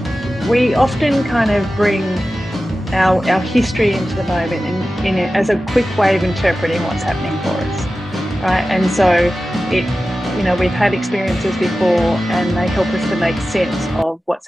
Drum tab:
CC |--------|--------|--------|--------|
HH |o-o-o-o-|o-o-o-o-|o-o-o-o-|--------|
SD |--o---o-|--o---o-|--o---o-|oo------|
T1 |--------|--------|--------|---o----|
T2 |--------|--------|--------|----o---|
FT |--------|--------|--------|------oo|
BD |oo--oo-o|oo--oo-o|oo--oo-o|o---o---|

CC |xxxxxxxx|xxxxxxxx|xxxxxxxx|xxxxxx--|
HH |--------|--------|--------|--------|
SD |--o---o-|--o---o-|--o---o-|--o-----|
T1 |--------|--------|--------|--------|
T2 |--------|--------|--------|--------|
FT |--------|--------|--------|--------|
BD |o--oo--o|o--oo--o|o--oo--o|o--oo---|

CC |xxxxxxxx|xxxxxxxx|
HH |--------|--------|
SD |--o---o-|--o---o-|
T1 |--------|--------|
T2 |--------|--------|
FT |--------|--------|
BD |o---o--o|o---o--o|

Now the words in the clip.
we often kind of bring our, our history into the moment in, in it as a quick way of interpreting what's happening for us right? And so it you know we've had experiences before and they help us to make sense of what's